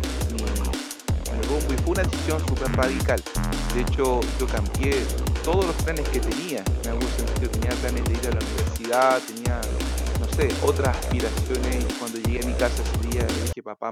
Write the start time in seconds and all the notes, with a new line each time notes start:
Already playing: B1
0.04 snare, closed hi-hat, ride
0.21 kick, open hi-hat, ride, shaker
0.30 closed hi-hat
0.38 closed hi-hat, ride
0.47 snare, closed hi-hat
0.56 closed hi-hat, ride, shaker
0.65 closed hi-hat, ride, shaker
0.73 snare, closed hi-hat, open hi-hat
0.91 closed hi-hat, ride, shaker
1.00 closed hi-hat
1.08 E1, kick, closed hi-hat, ride
1.26 B1, closed hi-hat, ride, shaker
1.43 snare, closed hi-hat, ride
1.61 closed hi-hat, ride, shaker
1.69 snare, closed hi-hat
1.78 kick, closed hi-hat, ride
1.87 closed hi-hat
1.95 kick, closed hi-hat, ride, shaker
2.04 kick, closed hi-hat, shaker
2.13 E2, snare, closed hi-hat, ride
2.30 closed hi-hat, ride, shaker
2.39 closed hi-hat
2.48 E1, kick, closed hi-hat, ride
2.57 snare
2.65 F#1, closed hi-hat, ride, shaker
2.74 kick
2.83 B1, snare, closed hi-hat, ride
3.00 kick, open hi-hat, ride, shaker
3.09 kick, closed hi-hat
3.18 closed hi-hat, ride
3.26 snare, closed hi-hat
3.35 E1, closed hi-hat, ride, shaker
3.44 closed hi-hat, ride, shaker
3.52 snare, closed hi-hat, ride
3.70 snare, closed hi-hat, ride, shaker
3.79 closed hi-hat
3.87 B1, kick, closed hi-hat, ride
4.05 A1, closed hi-hat, ride, shaker
4.22 snare, closed hi-hat, ride
4.40 closed hi-hat, ride, shaker
4.48 snare, closed hi-hat
4.57 kick, closed hi-hat, ride
4.66 closed hi-hat
4.75 kick, closed hi-hat, ride, shaker
4.83 kick, closed hi-hat, shaker
4.92 B1, snare, closed hi-hat, ride
5.09 closed hi-hat, ride, shaker
5.18 closed hi-hat
5.27 B1, kick, closed hi-hat, ride
5.36 snare
5.44 A1, closed hi-hat, ride, shaker
5.53 kick
5.62 snare, closed hi-hat, ride
5.79 kick, open hi-hat, ride, shaker
5.88 closed hi-hat
5.97 closed hi-hat, ride
6.05 snare, closed hi-hat
6.14 closed hi-hat, ride, shaker
6.23 closed hi-hat, ride, shaker
6.31 snare, closed hi-hat, open hi-hat
6.49 closed hi-hat, ride, shaker
6.58 closed hi-hat
6.66 B1, kick, closed hi-hat, ride
6.84 A1, closed hi-hat, ride, shaker
7.01 snare, closed hi-hat, ride
7.19 closed hi-hat, ride, shaker
7.27 snare, closed hi-hat
7.36 kick, closed hi-hat, ride
7.45 closed hi-hat
7.54 kick, closed hi-hat, ride, shaker
7.62 kick, closed hi-hat, shaker
7.71 B1, snare, closed hi-hat, ride
7.88 closed hi-hat, ride, shaker
7.97 closed hi-hat
8.06 B1, kick, closed hi-hat, ride
8.15 snare
8.23 B1, closed hi-hat, ride, shaker
8.32 kick
8.41 snare, closed hi-hat, ride
8.58 D#2, kick, snare, open hi-hat, ride, shaker
8.67 kick, closed hi-hat
8.76 closed hi-hat, ride
8.84 snare, closed hi-hat
8.93 snare, closed hi-hat, ride, shaker
9.02 snare, closed hi-hat, ride, shaker
9.11 snare, closed hi-hat, open hi-hat
9.28 closed hi-hat, ride, shaker
9.37 closed hi-hat, shaker
9.45 E1, kick, closed hi-hat, ride
9.63 B1, closed hi-hat, ride, shaker
9.80 snare, closed hi-hat, ride
9.98 closed hi-hat, ride, shaker
10.07 snare, closed hi-hat
10.15 kick, closed hi-hat, ride
10.24 closed hi-hat
10.33 kick, closed hi-hat, ride, shaker
10.41 kick, closed hi-hat, shaker
10.50 E2, snare, closed hi-hat, ride
10.68 closed hi-hat, ride, shaker
10.76 closed hi-hat
10.85 E1, kick, closed hi-hat, ride
10.94 snare
11.02 B1, closed hi-hat, ride, shaker
11.11 kick
11.20 snare, closed hi-hat, ride
11.37 kick, open hi-hat, ride, shaker
11.46 closed hi-hat
11.55 closed hi-hat, ride
11.63 snare, closed hi-hat
11.72 closed hi-hat, ride, shaker
11.81 closed hi-hat, ride, shaker
11.90 snare, closed hi-hat, open hi-hat
12.07 closed hi-hat, ride, shaker
12.16 closed hi-hat
12.25 E1, kick, closed hi-hat, ride
12.42 B1, closed hi-hat, ride, shaker
12.59 snare, closed hi-hat, ride
12.77 closed hi-hat, ride, shaker
12.86 snare, closed hi-hat
12.94 kick, closed hi-hat, ride
13.03 closed hi-hat
13.12 kick, closed hi-hat, ride, shaker
13.20 kick, closed hi-hat, shaker
13.29 E2, snare, closed hi-hat, ride
13.47 closed hi-hat, ride, shaker